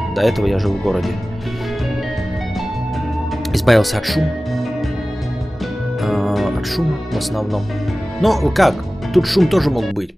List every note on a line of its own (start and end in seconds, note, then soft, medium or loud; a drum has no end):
0.00 1.77 A3 medium
0.00 1.75 A#3 medium
0.00 1.76 C#4 medium
0.00 1.76 E4 medium
0.00 0.28 A#5 medium
0.08 muted clean electric guitar stroke soft
0.27 0.62 F#1 medium
0.27 0.47 F#3 medium
0.27 0.47 A#3 medium
0.27 0.46 E4 medium
0.27 0.46 A4 medium
0.27 closed hi-hat medium
0.47 muted clean electric guitar stroke soft
0.47 kick medium
0.65 1.00 F#1 medium
0.65 1.23 C#4 medium
0.65 1.23 E4 medium
0.65 1.24 A4 medium
0.65 muted clean electric guitar stroke soft
0.65 closed hi-hat medium
1.03 1.38 A1 medium
1.03 1.23 F#3 medium
1.03 1.23 A#3 medium
1.03 1.22 E4 medium
1.03 1.22 A4 medium
1.03 snare loud
1.03 closed hi-hat medium
1.23 muted clean electric guitar stroke soft
1.23 closed hi-hat soft
1.41 1.76 A#1 medium
1.41 muted clean electric guitar stroke soft
1.41 open hi-hat medium
1.46 1.65 F#4 medium
1.61 1.80 A#3 soft
1.61 1.81 E4 soft
1.61 1.81 G#4 medium
1.61 1.80 A4 soft
1.79 1.97 B1 medium
1.79 1.99 B2 medium
1.79 7.84 A3 medium
1.79 1.99 A3 medium
1.79 7.84 B3 medium
1.79 1.99 D4 medium
1.79 2.56 D#4 medium
1.79 7.85 D#4 medium
1.79 1.98 D#4 medium
1.79 7.85 F#4 medium
1.79 2.56 A4 medium
1.79 kick loud
1.79 closed hi-hat medium
1.83 2.03 C#5 medium
1.99 2.38 D#5 medium
1.99 muted clean electric guitar stroke soft
2.17 2.51 F#2 loud
2.17 muted clean electric guitar stroke soft
2.17 kick medium
2.17 snare soft
2.17 closed hi-hat medium
2.37 kick medium
2.37 closed hi-hat soft
2.41 2.57 F#5 medium
2.55 muted clean electric guitar stroke soft
2.55 snare loud
2.55 closed hi-hat medium
2.59 3.32 A5 loud
2.74 2.92 B1 medium
2.74 closed hi-hat soft
2.93 3.28 D#2 loud
2.93 3.13 B2 medium
2.93 3.13 A3 medium
2.93 3.13 D4 medium
2.93 3.12 D#4 medium
2.93 closed hi-hat medium
3.13 muted clean electric guitar stroke soft
3.13 closed hi-hat soft
3.31 3.66 D#2 loud
3.31 3.51 B2 medium
3.31 3.51 A3 medium
3.31 3.50 D4 medium
3.31 3.50 D#4 medium
3.31 closed hi-hat medium
3.50 muted clean electric guitar stroke soft
3.50 kick medium
3.50 closed hi-hat soft
3.69 4.28 D#4 medium
3.69 4.28 G#4 medium
3.69 muted clean electric guitar stroke soft
3.69 closed hi-hat medium
3.74 3.93 B4 medium
3.93 4.12 C#5 medium
4.08 4.25 D#2 medium
4.08 4.27 B2 soft
4.08 4.28 A3 medium
4.08 4.27 D4 medium
4.08 4.27 D#4 medium
4.08 5.58 D#5 medium
4.08 snare loud
4.08 closed hi-hat medium
4.28 muted clean electric guitar stroke soft
4.46 4.63 B2 loud
4.46 muted clean electric guitar stroke soft
4.46 open hi-hat medium
4.65 4.83 A3 soft
4.65 4.84 D4 soft
4.65 4.84 D#4 soft
4.65 closed hi-hat soft
4.84 5.18 B1 medium
4.84 5.03 B2 medium
4.84 5.04 A3 medium
4.84 5.03 D4 medium
4.84 5.60 D#4 medium
4.84 5.02 D#4 medium
4.84 5.60 G#4 medium
4.84 kick loud
4.84 closed hi-hat medium
5.03 muted clean electric guitar stroke medium
5.22 5.56 B2 medium
5.22 muted clean electric guitar stroke soft
5.22 kick medium
5.22 closed hi-hat medium
5.41 kick medium
5.41 closed hi-hat soft
5.60 5.99 B4 medium
5.60 muted clean electric guitar stroke soft
5.60 snare loud
5.60 closed hi-hat medium
5.79 5.96 B2 medium
5.98 6.15 A1 medium
5.98 6.17 B2 medium
5.98 6.18 A3 medium
5.98 6.18 D4 medium
5.98 6.17 D#4 medium
5.98 closed hi-hat medium
6.02 6.37 G#4 medium
6.18 muted clean electric guitar stroke soft
6.36 7.37 B1 medium
6.36 6.56 B2 medium
6.36 6.56 A3 medium
6.36 6.56 D4 medium
6.36 6.55 D#4 medium
6.36 7.12 F#4 loud
6.36 closed hi-hat medium
6.55 muted clean electric guitar stroke soft
6.55 kick medium
6.74 7.32 D#4 medium
6.74 7.32 F#4 medium
6.74 muted clean electric guitar stroke soft
6.74 closed hi-hat medium
7.12 7.32 B2 medium
7.12 7.31 A3 medium
7.12 7.31 D4 medium
7.12 7.30 D#4 medium
7.12 snare loud
7.12 closed hi-hat medium
7.31 muted clean electric guitar stroke soft
7.31 closed hi-hat soft
7.50 7.84 G#1 loud
7.50 muted clean electric guitar stroke soft
7.50 open hi-hat medium
7.70 7.88 A3 soft
7.70 7.88 D4 medium
7.70 7.88 D#4 medium
7.87 8.05 F#1 loud
7.87 8.08 F#3 medium
7.87 9.91 A3 medium
7.87 9.91 A#3 medium
7.87 8.07 A#3 medium
7.87 9.91 C#4 medium
7.87 8.65 C#4 medium
7.87 8.65 E4 medium
7.87 9.91 E4 medium
7.87 8.07 E4 loud
7.87 8.65 A4 loud
7.87 8.06 A4 medium
7.87 kick loud
7.87 closed hi-hat medium
8.07 muted clean electric guitar stroke medium
8.26 8.60 C#2 medium
8.26 muted clean electric guitar stroke soft
8.26 kick medium
8.26 closed hi-hat medium
8.45 kick medium
8.45 closed hi-hat soft
8.64 muted clean electric guitar stroke soft
8.64 snare loud
8.64 closed hi-hat medium
8.83 9.00 F#1 medium
8.83 closed hi-hat soft
9.02 9.36 A#1 medium
9.02 9.22 F#3 medium
9.02 9.22 A#3 medium
9.02 9.22 E4 medium
9.02 9.21 A4 medium
9.02 closed hi-hat medium
9.21 muted clean electric guitar stroke soft
9.21 closed hi-hat soft
9.40 9.74 A#1 loud
9.40 9.60 F#3 medium
9.40 9.60 A#3 medium
9.40 9.59 E4 loud
9.40 9.58 A4 loud
9.40 closed hi-hat medium
9.59 muted clean electric guitar stroke soft
9.59 kick medium
9.59 closed hi-hat soft
9.78 9.91 C#4 medium
9.78 9.91 E4 medium
9.78 9.91 F#4 medium
9.78 muted clean electric guitar stroke soft
9.78 closed hi-hat medium
9.82 9.91 C#5 medium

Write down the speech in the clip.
До этого я жил в городе. Избавился от шума. А, от шума в основном. Но как? Тут шум тоже мог быть.